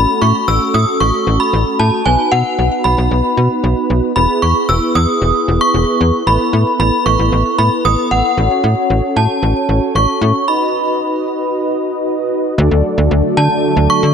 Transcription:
Already playing: A3 C#4 F#4 A4 B5
0.22 A2 C#6
0.48 A1 E6
0.74 A2 D#6
1.00 A1 C#6
1.27 A1
1.40 B5
1.53 A1
1.79 A2 A5
2.05 B1 B3 D#4 F#4 B4 G#5
2.32 B2 F#5
2.58 B1
2.84 B1 B5
2.98 B1
3.11 B1
3.37 B2
3.64 B1
3.90 B1
4.16 E1 B3 E4 G#4 B4 B5
4.42 E2 C#6
4.69 E1 E6
4.95 E2 D#6
5.22 E1
5.48 E1
5.61 C#6
5.74 E1
6.01 E2
6.27 A1 B3 E4 A4 B4 B5
6.53 A2
6.79 A1 B5
7.06 A1 C#6
7.19 A1
7.32 A1
7.58 A2 B5
7.85 A1 D#6
8.11 A1 F#5
8.37 A1 C#4 F#4 A4 C#5
8.64 A2
8.90 A1
9.16 A2 A5
9.42 A1
9.69 A1
9.95 A1 C#6
10.21 A2
10.48 D#4 F#4 B4 D#5 B5
12.58 D2 D3 F#3 A3 D4 F#4 A4 D5
12.71 D2
12.98 D2
13.11 D2
13.37 D3 A5
13.76 D2
13.90 C#6
14.03 D3

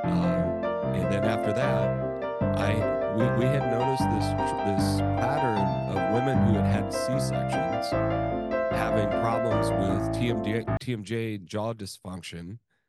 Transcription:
Already playing: D5 F5
0.04 F1 F2
0.22 C5 E5
0.43 A3 C4 F4
0.63 A#4 D5
0.83 C2 C3
1.02 C5 E5
1.22 A3 C4 F4 D5 F5
1.43 C5 E5
1.61 C2 C3 A#4 D5
1.82 C5 E5
2.01 A#3 C4 G4
2.22 A#4 D5
2.41 G1 G2 C5 E5
2.61 A#4 D5
2.81 A#3 C4 G4 C5 E5
3.01 A#4 D5
3.20 C2 C3 G4 C5
3.41 C5 E5
3.61 A#3 C4 G4 E5 G5
3.80 G5 A#5
4.00 G1 G2 G5 A#5
4.20 E5 G5
4.38 A#3 C4 G4 G5 A#5
4.58 E5 G5
4.78 G1 G2
4.98 D5 F5
5.17 A#3 C4 E4 E5 G5
5.37 G5 A#5
5.56 C2 C3 F5 A5
5.96 A#3 C4 E4 E5 G5
6.15 E5 G5
6.35 G1 G2
6.54 D5 F5
6.74 A#3 C4 E4
6.93 C5 E5
7.13 C2 C3
7.33 D5 F5
7.53 A#3 C4 E4 E5 G5
7.72 D5 F5
7.92 A1 A2 C5 E5
8.10 D5 F5
8.31 A3 C4 F4
8.51 C5 E5
8.71 A1 A2 C5 F5
8.91 C5 E5
9.11 A3 C4 F4 D5 F5
9.32 C5 E5
9.51 A1 A2 A#4 D5
9.70 D5 F5
9.89 A1 A2
10.29 A3 C4 F4
10.67 A1 A2

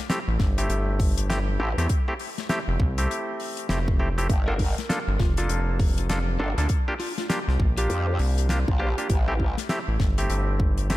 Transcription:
0.10 A3 C4 E4 G4, snare, closed hi-hat
0.28 A1
0.39 G1, kick, snare
0.58 A3 C4 E4 G4, closed hi-hat
0.70 G1, closed hi-hat
1.00 kick, open hi-hat
1.18 closed hi-hat
1.30 A3 C4 E4 G4, snare, closed hi-hat
1.60 A1 A3 C4 E4 G4
1.78 E2 A3 C4 E4 G4, snare, closed hi-hat
1.89 kick, closed hi-hat
2.08 A3 C4 E4 G4
2.19 open hi-hat
2.38 snare, closed hi-hat
2.49 A3 C4 E4 G4, snare, closed hi-hat
2.68 F1
2.80 C2, kick
2.98 A3 C4 E4 G4, closed hi-hat
3.11 closed hi-hat
3.40 open hi-hat
3.57 closed hi-hat
3.69 F1 A3 C4 E4 G4, snare, closed hi-hat
3.88 kick
3.99 A3 C4 E4 G4
4.18 A3 C4 E4 G4, closed hi-hat
4.30 G1, kick, closed hi-hat
4.48 A#3 D4 F4 A4 A#4
4.59 kick, open hi-hat
4.78 snare, closed hi-hat
4.89 A#3 D4 F4 A4, snare, closed hi-hat
5.08 G1
5.19 F1 F4, kick, snare
5.37 A#3 D4 F4 A4, closed hi-hat
5.49 F1, closed hi-hat
5.79 kick, open hi-hat
5.98 closed hi-hat
6.09 A#3 D4 F4 A4, snare, closed hi-hat
6.39 G1 A#3 D4 F4 A4
6.58 D2 A#3 D4 F4 A4, snare, closed hi-hat
6.69 kick, closed hi-hat
6.88 A#3 D4 F4 G4
7.00 F4, open hi-hat
7.18 F4, snare, closed hi-hat
7.29 A#3 D4 F4 G4, snare, closed hi-hat
7.48 C2, snare
7.60 A#1, kick
7.77 A#3 D4 F4 G4, closed hi-hat
7.90 F2, closed hi-hat
8.19 C2, open hi-hat
8.38 closed hi-hat
8.49 A#3 D4 F4 G4, snare, closed hi-hat
8.68 A#1, kick
8.79 A#3 D4 F4 G4
8.98 A#3 D4 F4 G4, closed hi-hat
9.10 A1, kick, closed hi-hat
9.28 A3 C4 E4 G4
9.40 kick
9.58 snare, closed hi-hat
9.69 A3 C4 E4 G4, snare, closed hi-hat
9.88 A1
10.00 G1, kick, snare
10.18 A3 C4 E4 G4, closed hi-hat
10.30 G1, closed hi-hat
10.60 kick
10.78 closed hi-hat
10.90 A3 C4 E4 G4, snare, closed hi-hat

